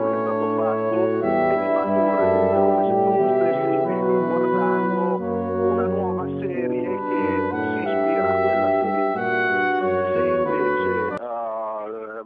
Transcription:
Already playing: bass trombone A2, flugelhorn C#4, trumpet C#5
0.28 flugelhorn D4
0.59 flugelhorn E4, trumpet C#5
0.91 bass trombone A2, flugelhorn F#4
1.22 bass trombone E2, trombone G3, flugelhorn G4, trumpet E5
1.55 bass trombone G2, flugelhorn E4
1.86 bass trombone G2, trumpet E5
2.20 bass trombone F#2, flugelhorn A4
2.52 bass trombone G2, flugelhorn G4
2.86 bass trombone A2
3.18 bass trombone B2, trombone E3, trumpet E5
3.51 bass trombone C#3, flugelhorn G4
3.85 bass trombone B2, trombone F#3, flugelhorn F#4, trumpet B4
4.20 trombone E3
4.52 trombone F#3
4.86 trombone F#3
5.19 bass trombone F#2, trombone A#3, flugelhorn F#4, trumpet C#5
5.52 trombone A#3
5.85 trombone F#3
6.19 trombone C#3
6.53 bass trombone B2, flugelhorn D4
6.86 bass trombone G2, trumpet B4
7.19 bass trombone F#2
7.52 bass trombone A2, trumpet F#5
7.84 bass trombone G2, flugelhorn G4, trumpet E5
8.19 bass trombone F#2
8.51 bass trombone G2
8.83 bass trombone G2, trumpet E5
9.16 bass trombone A#2, flugelhorn F#4, trumpet F#5
9.49 bass trombone G2
9.81 bass trombone F#2, trumpet C#5
10.14 bass trombone E2
10.46 bass trombone D2, flugelhorn F#4, trumpet B4
10.78 bass trombone F#2
11.10 bass trombone F#2, flugelhorn D4, trumpet D5

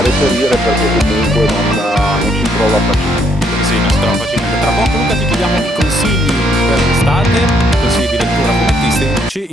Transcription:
0.05 fingered electric bass G1, distorted electric guitar G2 D3 G3, lead electric guitar D5, kick, crash
0.29 muted overdriven electric guitar stroke, muted distorted electric guitar stroke, open hi-hat
0.52 fingered electric bass A#1, distorted electric guitar A#2 F3 A#3, lead electric guitar F5, snare, open hi-hat
0.76 lead electric guitar F5, open hi-hat
1.00 fingered electric bass D2, distorted electric guitar D3 A3 D4, lead electric guitar D5, kick, open hi-hat
1.24 fingered electric bass G1, distorted electric guitar G2 D3, lead electric guitar D5, open hi-hat
1.48 fingered electric bass A#1, distorted electric guitar A#2 F3 A#3, snare, open hi-hat
1.72 lead electric guitar C5, muted overdriven electric guitar stroke, muted distorted electric guitar stroke, muted fingered electric bass stroke, open hi-hat
1.96 fingered electric bass G1, distorted electric guitar G2 D3 G3, lead electric guitar A#4, kick, open hi-hat
2.21 fingered electric bass G1, distorted electric guitar G2 D3, open hi-hat
2.44 fingered electric bass A#1, distorted electric guitar A#2 F3 A#3, snare, open hi-hat
2.69 open hi-hat
2.93 fingered electric bass F1, distorted electric guitar F2 C3 F3, kick, open hi-hat
3.17 fingered electric bass G1, distorted electric guitar G2 D3, open hi-hat
3.41 fingered electric bass A#1, distorted electric guitar A#2 F3 A#3, snare, open hi-hat
3.66 open hi-hat
3.89 fingered electric bass G1, distorted electric guitar G2 D3 G3, lead electric guitar D5, kick, open hi-hat
4.12 muted fingered electric bass stroke, muted overdriven electric guitar stroke, muted distorted electric guitar stroke, open hi-hat
4.36 fingered electric bass A#1, distorted electric guitar A#2 F3 A#3, lead electric guitar F5, snare, open hi-hat
4.63 lead electric guitar G5, open hi-hat
4.85 fingered electric bass D2, distorted electric guitar D3 A3 D4, kick, open hi-hat
5.09 fingered electric bass G1, distorted electric guitar G2 D3, lead electric guitar C5, open hi-hat
5.33 fingered electric bass A#1, distorted electric guitar A#2 F3 A#3, lead electric guitar D5, snare, open hi-hat
5.55 lead electric guitar D5, muted overdriven electric guitar stroke, muted distorted electric guitar stroke, muted fingered electric bass stroke, open hi-hat
5.81 fingered electric bass G1, distorted electric guitar G2 D3 G3, lead electric guitar C5, kick, open hi-hat
6.05 fingered electric bass G1, distorted electric guitar G2 D3, lead electric guitar A#4, open hi-hat
6.29 fingered electric bass A#1, distorted electric guitar A#2 F3 A#3, snare, open hi-hat
6.53 open hi-hat
6.77 fingered electric bass F1, distorted electric guitar F2 C3 F3, snare
7.01 fingered electric bass G1, distorted electric guitar G2 D3, high tom
7.24 fingered electric bass A#1, distorted electric guitar A#2 F3 A#3, mid tom
7.37 mid tom
7.49 floor tom
7.61 floor tom
7.72 fingered electric bass G1, distorted electric guitar G2 D3 G3, lead electric guitar D5, kick, open hi-hat
7.96 lead electric guitar D5, muted overdriven electric guitar stroke, muted fingered electric bass stroke, muted distorted electric guitar stroke, open hi-hat
8.20 fingered electric bass A#1, distorted electric guitar A#2 F3 A#3, lead electric guitar F5, snare, open hi-hat
8.44 lead electric guitar G5, open hi-hat
8.69 fingered electric bass D2, distorted electric guitar D3 A3 D4, kick, open hi-hat
8.93 fingered electric bass G1, distorted electric guitar G2 D3, lead electric guitar C5, open hi-hat
9.17 fingered electric bass A#1, distorted electric guitar A#2 F3 A#3, snare, open hi-hat
9.21 lead electric guitar D5

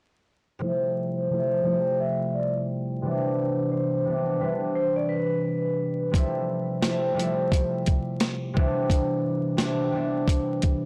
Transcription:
0.59 harp C3 F3 G3 A3, vibraphone C5
0.63 harp E4
1.30 harp C3 F3 G3 A3
1.34 harp E4
1.62 harp C3 F3 G3 A3
1.67 harp E4
2.00 vibraphone E5
2.34 vibraphone D5
3.02 harp C3 E3 G3 B3
3.06 harp D4
3.72 vibraphone C5
4.05 harp C3 E3 G3 B3
4.09 harp D4
4.40 harp C3 E3 G3 B3, vibraphone B4
4.44 harp D4
4.75 vibraphone C5
4.96 vibraphone D5
5.09 vibraphone B4
6.11 harp C3 F3 G3 A3, kick, closed hi-hat
6.16 harp E4
6.81 harp C3 F3 G3 A3, snare, closed hi-hat
6.86 harp E4
7.14 harp C3 F3 G3 A3
7.18 harp E4, closed hi-hat
7.52 kick, closed hi-hat
7.86 kick, closed hi-hat
8.20 snare, closed hi-hat
8.54 harp C3 E3 G3 B3, kick
8.58 harp D4
8.90 kick, closed hi-hat
9.57 harp C3 E3 G3 B3, snare, closed hi-hat
9.61 harp D4
9.92 harp C3 E3 G3 B3
9.96 harp D4
10.28 kick, closed hi-hat
10.62 kick, closed hi-hat

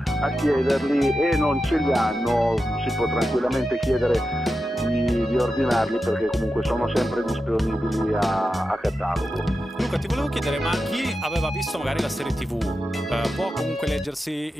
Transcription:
0.07 fingered electric bass A1, tonewheel organ B3 C#4 E4 G4, lead electric guitar F#5, kick, closed hi-hat
0.33 lead electric guitar D#5
0.38 lead electric guitar E5, closed hi-hat
0.56 fingered electric bass E2
0.70 lead electric guitar E5, snare, closed hi-hat, tambourine
1.01 fingered electric bass C#2, lead electric guitar G5, closed hi-hat
1.32 fingered electric bass A1, kick, closed hi-hat
1.63 tonewheel organ B3 C#4 E4 G4, lead electric guitar F#5, kick, closed hi-hat
1.80 fingered electric bass E2
1.95 snare, closed hi-hat, tambourine
2.26 fingered electric bass A1, lead electric guitar E5, closed hi-hat
2.58 fingered electric bass G#1, tonewheel organ C4 D#4 F#4 G#4, lead electric guitar F#5, kick, closed hi-hat
2.89 lead electric guitar F#5, closed hi-hat
3.06 fingered electric bass D#2
3.21 lead electric guitar D#5, snare, closed hi-hat, tambourine
3.51 fingered electric bass C2, lead electric guitar D#5, closed hi-hat
3.83 fingered electric bass G#1, kick, closed hi-hat
4.01 lead electric guitar C#5
4.13 tonewheel organ C4 D#4 F#4 G#4, lead electric guitar F#5, kick, closed hi-hat
4.32 fingered electric bass D#2
4.46 lead electric guitar D#5, snare, closed hi-hat, tambourine
4.77 fingered electric bass G#1, lead electric guitar D#5, closed hi-hat
5.07 fingered electric bass C#2, tonewheel organ B3 D#4 E4 G#4, lead electric guitar C#5, kick, closed hi-hat
5.40 closed hi-hat
5.57 fingered electric bass G#1
5.71 snare, closed hi-hat, tambourine
6.02 fingered electric bass F#2, closed hi-hat
6.33 fingered electric bass C#2, kick, closed hi-hat
6.65 tonewheel organ B3 D#4 E4 G#4, kick, closed hi-hat
6.82 fingered electric bass G#1
6.96 snare, closed hi-hat, tambourine
7.28 fingered electric bass C#2, closed hi-hat
7.59 fingered electric bass C#2, tonewheel organ B3 D#4 E4 G#4, kick, closed hi-hat
7.92 closed hi-hat
8.07 fingered electric bass G#1
8.22 snare, closed hi-hat, tambourine
8.53 fingered electric bass F#2, tonewheel organ C#5, closed hi-hat
8.84 fingered electric bass C#2, tonewheel organ E5, kick, closed hi-hat
9.15 tonewheel organ B3 D#4 E4 G#4 G#5, kick, closed hi-hat
9.33 fingered electric bass G#1
9.47 tonewheel organ G#5, kick, high tom
9.78 fingered electric bass C#2, snare
9.96 floor tom
10.09 fingered electric bass C#2, tonewheel organ B3 D#4 E4 G#4, kick, closed hi-hat
10.42 lead electric guitar G#4, closed hi-hat
10.59 fingered electric bass G#1, lead electric guitar B4
10.73 lead electric guitar C#5, snare, closed hi-hat, tambourine
10.91 lead electric guitar E5, snare
11.05 fingered electric bass F#2, lead electric guitar G#5, closed hi-hat
11.36 fingered electric bass C#2, kick, closed hi-hat
11.66 tonewheel organ B3 D#4 E4 G#4, closed hi-hat
11.83 fingered electric bass G#1
11.99 snare, closed hi-hat, tambourine
12.16 snare
12.30 fingered electric bass C#2, kick, closed hi-hat
12.60 fingered electric bass F#2, tonewheel organ A3 C#4 E4 G#4, kick, closed hi-hat
12.93 lead electric guitar E5, closed hi-hat
13.11 fingered electric bass C#2
13.25 snare, closed hi-hat, tambourine
13.56 fingered electric bass B2, lead electric guitar C#5, closed hi-hat
13.87 fingered electric bass F#2, kick, closed hi-hat

